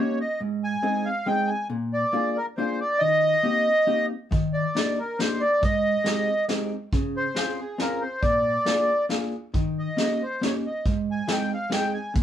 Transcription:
Already playing: A#3 C#4 C#5
0.00 D#4 G4
0.21 D#5
0.41 G#2
0.64 G#5
0.83 G#3 C4 D#4 G#4
1.05 F5
1.26 G#3 C4 D#4 G#4 G5
1.47 G#5
1.70 A#2
1.93 D5
2.13 A#3 D4 F4 G#4
2.37 A#4
2.57 A#3 D4 F4 G#4 C5
2.80 D5
2.99 D#3 D#5
3.43 A#3 C4 D#4 G4
3.87 A#3 C4 D#4 G4
4.31 D#3, kick, closed hi-hat
4.53 D5
4.75 A#3 D4 D#4 G4, snare, closed hi-hat
4.99 A#4
5.18 A#3 D4 D#4 G4 C5, snare, closed hi-hat
5.40 D5
5.62 G#2 D#5, kick, closed hi-hat
6.04 G#3 C4 D#4 G4, snare, closed hi-hat
6.48 G#3 C4 D#4 G4, snare, closed hi-hat
6.93 C#3, kick, closed hi-hat
7.17 C5
7.35 C4 C#4 F4 G#4, snare, closed hi-hat
7.59 G#4
7.78 C4 C#4 F4 G#4 A#4, snare, closed hi-hat
8.01 C5
8.22 A#2 D5, kick, closed hi-hat
8.66 A#3 D4 F4 G#4, snare, closed hi-hat
9.09 A#3 D4 F4 G#4, snare, closed hi-hat
9.54 D#3, kick, closed hi-hat
9.79 D#5
9.97 A#3 C#4 D#4 G4, snare, closed hi-hat
10.23 C5
10.41 A#3 C#4 D#4 G4 C#5, snare, closed hi-hat
10.66 D#5
10.86 G#2, kick, closed hi-hat
11.11 G#5
11.28 G#3 C4 D#4 G#4, snare, closed hi-hat
11.32 G5
11.54 F5
11.70 G#3 C4 D#4 G#4 G5, snare, closed hi-hat
11.94 G#5
12.14 A#2, kick, closed hi-hat

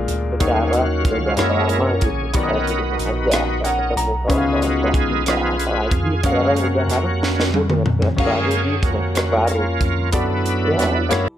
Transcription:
Already playing: A#2 G#3 D4 F4 A#4
0.08 D2, closed hi-hat
0.40 D#2 D#3 F#3 A#3 C#4 D#4 F#4 G#4 C#5 F5, kick, closed hi-hat
0.73 F#4, closed hi-hat
1.05 F4, kick, closed hi-hat
1.36 F#2 G#3 A#3 C#4 E4 F#4 A#4 C#5, cross-stick, closed hi-hat
1.69 closed hi-hat
2.00 A#1 G#4, kick, closed hi-hat
2.33 B1 D#3 B3 C#4 D#4 F#4 A#4 D5, kick, closed hi-hat
2.43 D#5
2.67 closed hi-hat
2.99 A#1, closed hi-hat
3.31 cross-stick, closed hi-hat
3.64 C#4 D#4 A#4 F#5, closed hi-hat
3.97 B1 A#5, closed hi-hat
4.28 C#2 C#3 G#3 B3 C#4 G#4 B4 E5, kick, closed hi-hat
4.32 D#4 F4
4.38 F5
4.62 F#4, closed hi-hat
4.94 B1 G#4, kick, closed hi-hat
5.26 F3 B3 D#4 F4 G#4 B4, cross-stick, closed hi-hat
5.59 closed hi-hat
5.91 F2 G#4, kick, closed hi-hat
6.23 F#2 G#3 A#3 C#4 F#4 A#4 F5, kick, closed hi-hat
6.57 closed hi-hat
6.88 F2, cross-stick, closed hi-hat
7.23 snare
7.40 snare
7.54 high tom
7.70 mid tom
7.86 F2, mid tom
8.02 floor tom
8.16 F#2 G#3 A#3 C#4 F#4 G#4 A#4 F5, kick, crash
8.51 closed hi-hat
8.82 F2 A#3 C#4 F#4, kick, closed hi-hat
9.15 cross-stick, closed hi-hat
9.47 A#3 C#4 F4, closed hi-hat
9.81 F2, kick, closed hi-hat
10.12 F#2 F#3 B3 D4 E4 F#4 A4 B4 D5, kick, closed hi-hat
10.46 closed hi-hat
10.79 E2, cross-stick, closed hi-hat
11.09 F#2 G#3 A#3 E4 F#4 A#4 C#5, closed hi-hat
11.13 cross-stick

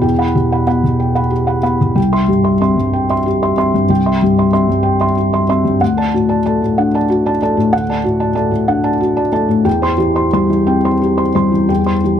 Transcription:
Already playing: B2 B3
0.02 E2 G5
0.19 F#5 B5
0.35 B2 G4
0.52 F#5 B5
0.67 B3 F#5 B5
0.84 B2
1.00 G5
1.15 F#5 B5
1.30 G4
1.47 F#5 B5
1.63 B3 F#5 B5
1.81 B2
1.95 C2 G5
2.12 E5 C6
2.28 G2 G4
2.44 E5 C6
2.61 C4 E5 C6
2.77 G2
2.93 G5
3.10 E5 C6
3.26 G4
3.43 E5 C6
3.57 C4 E5 C6
3.74 G2
3.89 C2 G5
4.06 E5 C6
4.22 G2 G4
4.38 E5 C6
4.53 C4 E5 C6
4.69 G2
4.83 G5
5.01 E5 C6
5.17 G4
5.33 E5 C6
5.49 C4 E5 C6
5.65 G2
5.81 D2 F#5
5.97 D5 A5
6.14 A2 F#4
6.29 D5 A5
6.46 A3 D5 A5
6.62 A2
6.78 D4 F#5
6.94 D5 A5
7.10 F#4
7.26 D5 A5
7.42 A3 D5 A5
7.57 A2
7.73 D2 F#5
7.89 D5 A5
8.04 A2 F#4
8.20 D5 A5
8.35 A3 D5 A5
8.51 A2
8.68 D4 F#5
8.84 D5 A5
9.00 F#4
9.17 D5 A5
9.32 A3 D5 A5
9.49 A2
9.65 E2 G5
9.82 C5 C6
9.98 E3 G4
10.15 C5 C6
10.33 G3 C5 C6
10.50 E3
10.67 C4 G5
10.85 C5 C6
11.02 G4
11.17 C5 C6
11.35 G3 C5 C6
11.52 E3
11.69 E2 G5
11.86 C5 C6
12.04 E3 G4

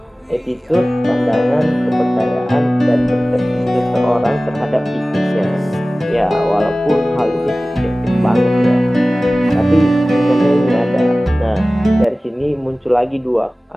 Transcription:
0.74 B2 B3
1.04 D4
1.33 B3
1.61 F#3 D4
1.92 F#4
2.20 B3
2.49 B2 B3
2.80 D4
3.08 B3
3.38 F#3 D4
3.67 F#4
3.95 B3
4.25 D3 A3
4.55 D4
4.86 A3
5.14 F#3 D4
5.43 C#3
5.73 D3
6.00 E3 E4
6.31 G#4
6.60 E4
6.89 B3 G#4
7.19 G#4
7.48 E4
7.76 B1 B2
8.05 F#3 A3
8.34 B3
8.64 F#3
8.91 B3 D4
9.22 B3
9.49 F#2 B2 D4
9.80 F#3
10.08 B3 D4
10.40 F#3
10.68 B3 D4
10.98 B3
11.26 D2 D3
11.56 F#3 G#3
11.83 A3

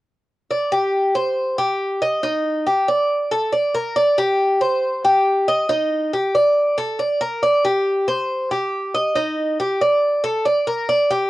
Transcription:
0.51 D5
0.72 G4
1.15 C5
1.58 G4
2.02 D#5
2.23 D#4
2.67 G4
2.88 D5
3.31 A4
3.52 D5
3.75 A#4
3.96 D5
4.18 G4
4.61 C5
5.04 G4
5.48 D#5
5.69 D#4
6.13 G4
6.35 D5
6.78 A4
6.99 D5
7.21 A#4
7.43 D5
7.65 G4
8.08 C5
8.51 G4
8.94 D#5
9.15 D#4
9.60 G4
9.81 D5
10.24 A4
10.45 D5
10.67 A#4
10.89 D5
11.11 G4

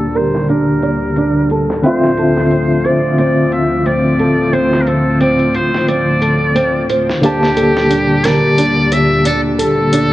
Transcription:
Already playing: D2 A#2 D3 G3 A#3 D4 G4 A4 A5
0.00 closed hi-hat
0.15 A#4 C5, closed hi-hat
0.35 snare
0.49 D4 A#4, closed hi-hat
0.82 D5, closed hi-hat
1.16 D4, closed hi-hat
1.50 A4, closed hi-hat
1.70 snare
1.82 A2 D3 F3 C4 C5 E5, closed hi-hat
1.87 F4
2.04 snare
2.17 A4, closed hi-hat
2.37 snare
2.51 C4, closed hi-hat
2.85 C5 D5, closed hi-hat
3.18 C4 D5, closed hi-hat
3.52 F4 E5, closed hi-hat
3.86 C4 D5, closed hi-hat
4.19 A4, closed hi-hat
4.53 C4 C5, closed hi-hat
4.73 snare
4.82 A#4
4.87 A4 C5, closed hi-hat
5.21 C4 D5, closed hi-hat
5.39 closed hi-hat
5.54 F4 C5, closed hi-hat
5.74 snare
5.88 C4 D5, closed hi-hat
6.22 A4, closed hi-hat
6.55 C4, closed hi-hat
6.89 C5, closed hi-hat
7.09 snare
7.21 D2 A#2 D3 G3 A#3 D4 G4, closed hi-hat
7.26 A5
7.43 snare
7.57 A4, closed hi-hat
7.77 snare
7.90 D4, closed hi-hat
8.24 A#4 D5, snare, closed hi-hat
8.58 D4, closed hi-hat
8.92 D5 E5, closed hi-hat
9.25 D4 A4, closed hi-hat
9.58 A4, closed hi-hat
9.93 F3 D4, closed hi-hat

